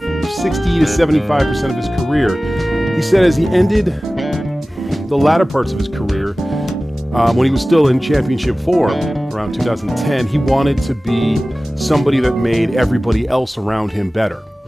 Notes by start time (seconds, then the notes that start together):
Already playing: F3 A#3 C4 D4 A#4
0.07 D#2
0.22 G#4, snare, closed hi-hat, muted conga, high conga
0.36 F3 A#3 C4 D4 F4, muted fingered electric bass stroke
0.50 G#1 G4, closed hi-hat, muted conga
0.67 C4 D#4, kick, snare
0.80 G#2 F3 A#3 C4 D#4, closed hi-hat, high conga
0.96 muted fingered electric bass stroke, kick
1.10 G#2, closed hi-hat
1.38 F1 G3 A#3 D4 D#4 G4, kick, closed hi-hat
1.54 G3 A#3 D4 D#4
1.69 F4, closed hi-hat
1.84 A#1
1.98 D4 D#4, closed hi-hat, muted conga, high conga, low conga
2.13 F1
2.27 G3 A#3 D4 F4 A#4, closed hi-hat
2.43 F1
2.57 A1, snare, muted conga, high conga
2.71 G3 A#3 C#4 E4
2.87 A2, high tom, muted conga
3.15 A1 G3 A#3 C#4 G4 E5, mid tom
3.30 mid tom, high conga
3.44 A2 A5, floor tom, low conga
3.60 floor tom, low conga
3.74 D2, kick, closed hi-hat, muted conga
4.02 G3 A3 C4 E4 E5, muted fingered electric bass stroke, closed hi-hat, muted conga
4.17 D3
4.33 D5, closed hi-hat, high conga
4.45 D3
4.62 C4 F#4, closed hi-hat, muted conga
4.75 G3 A3 C4 E4, muted fingered electric bass stroke
4.89 G2, snare, closed hi-hat
5.05 muted fingered electric bass stroke
5.18 G2 G3 A3 C4 E4, closed hi-hat, high conga
5.49 C4 E4, muted fingered electric bass stroke, closed hi-hat, high conga
5.63 D2 G3 A3 C4 G4
5.79 muted fingered electric bass stroke, kick, closed hi-hat
5.93 D2
6.09 D2, kick, closed hi-hat, muted conga
6.25 snare
6.37 G3 A3 C4 D4, muted fingered electric bass stroke, closed hi-hat, muted conga, high conga
6.52 D3
6.68 closed hi-hat, high conga
6.81 D2
6.97 C4 D4, closed hi-hat, muted conga
7.12 G3 A3 C4 E4
7.25 F#2, snare, closed hi-hat, muted conga
7.55 G3 A3 C4 D4, kick, closed hi-hat
7.84 C3 F#4, closed hi-hat, high conga
7.99 G3 A3 C4 F#4
8.14 D3, kick, closed hi-hat
8.42 D2, kick, closed hi-hat, muted conga
8.71 F#3 A3 B3 E4 E5, muted fingered electric bass stroke, closed hi-hat, muted conga
8.87 D3
8.97 C#5
9.01 D5, closed hi-hat, high conga
9.15 D3
9.31 B3 F#4, closed hi-hat
9.46 F#3 A3 B3 E4, muted fingered electric bass stroke
9.59 B2, snare, closed hi-hat, muted conga
9.74 muted fingered electric bass stroke
9.88 B2 F#3 A3 B3 D4, closed hi-hat, high conga
10.18 B3 E4, muted fingered electric bass stroke, closed hi-hat, high conga
10.34 D2 F#3 A3 B3 D4
10.48 muted fingered electric bass stroke, kick, closed hi-hat
10.63 D2
10.77 D2, kick, closed hi-hat, muted conga
11.06 A3 B3 F#4 G4, muted fingered electric bass stroke, closed hi-hat, muted conga, high conga
11.22 D3
11.35 closed hi-hat, high conga
11.51 D2
11.65 B3 E4, closed hi-hat, muted conga
11.80 F#3 A3 B3 F#4
11.94 B2, snare, closed hi-hat, muted conga
12.24 F#3 A3 B3 F#4, kick, closed hi-hat
12.52 E3 D4, closed hi-hat, high conga
12.67 F#3 A3 B3 D4
12.83 G2, kick, closed hi-hat
13.12 C2, kick, closed hi-hat, muted conga